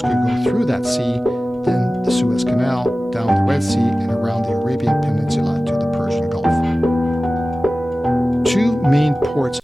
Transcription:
<<
  \new Staff \with { instrumentName = "Felt piano" } { \time 4/4 \key b \phrygian \tempo 4 = 75 << { fis''4 r2. | g''4 r2. | g''4 r2. | } \\ { r8 b'8 dis''8 b'8 fis''8 b'8 dis''8 b'8 | r8 bes'8 d''8 bes'8 g''8 bes'8 d''8 bes'8 | r8 b'8 fis''8 b'8 g''8 b'8 fis''8 b'8 | } >> }
  \new Staff \with { instrumentName = "Felt piano" } { \clef bass \time 4/4 \key b \phrygian b,8 b4 r8 fis8 b4 r8 | g,8 bes4 r8 d8 bes4 r8 | e,8 b4 r8 b,8 b4 r8 | }
>>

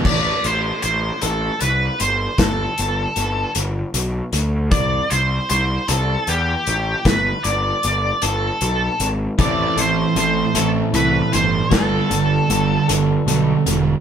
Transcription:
<<
  \new Staff \with { instrumentName = "Lead electric guitar" } { \time 6/8 \key a \dorian \tempo 4. = 51 d''8 c''8 c''8 a'8 b'8 c''8 | a'4. r4. | d''8 c''8 c''8 a'8 g'4 | b'8 d''4 a'4 r8 |
d''8 c''8 c''8 a'8 b'8 c''8 | a'4. r4. | }
  \new Staff \with { instrumentName = "Clean electric guitar" } { \time 6/8 \key a \dorian r2. | r2. | r2. | r2. |
<e c' e' a'>8 <e c' e' a'>8 <e c' e' a'>8 <e c' e' a'>8 <e c' e' a'>8 r8 | <g b d' a'>8 <g b d' a'>8 <g b d' a'>8 <g b d' a'>8 <g b d' a'>8 r8 | }
  \new Staff \with { instrumentName = "Distorted electric guitar" } { \clef bass \time 6/8 \key a \dorian r2. | r2. | r2. | r2. |
<a, e a>8 <a, e>8 <a, e>8 <a, e>8 <a, e>8 <a, e>8 | <g, d g>8 <g, d>8 <g, d>8 <g, d>8 <g, d>8 <g, d>8 | }
  \new Staff \with { instrumentName = "Picked electric bass" } { \clef bass \time 6/8 \key a \dorian a,,8 a,,8 a,,8 a,,8 c,8 g,,8 | g,,8 g,,8 g,,8 g,,8 b,,8 d,8 | c,8 c,8 c,8 c,8 e,8 a,,8 | g,,8 g,,8 g,,8 g,,8 b,,8 gis,,8 |
a,,8 a,,8 a,,8 a,,8 c,8 g,,8 | g,,8 g,,8 g,,8 g,,8 b,,8 e,,8 | }
  \new DrumStaff \with { instrumentName = "Drums" } \drummode { \time 6/8 <cymc bd>8 hh8 hh8 hh8 hh8 hh8 | <hh bd sn>8 hh8 hh8 hh8 hh8 hh8 | <hh bd>8 hh8 hh8 hh8 hh8 hh8 | <hh bd sn>8 hh8 hh8 hh8 hh8 hh8 |
<hh bd>8 hh8 hh8 hh8 hh8 hh8 | <hh bd sn>8 hh8 hh8 hh8 hh8 hh8 | }
>>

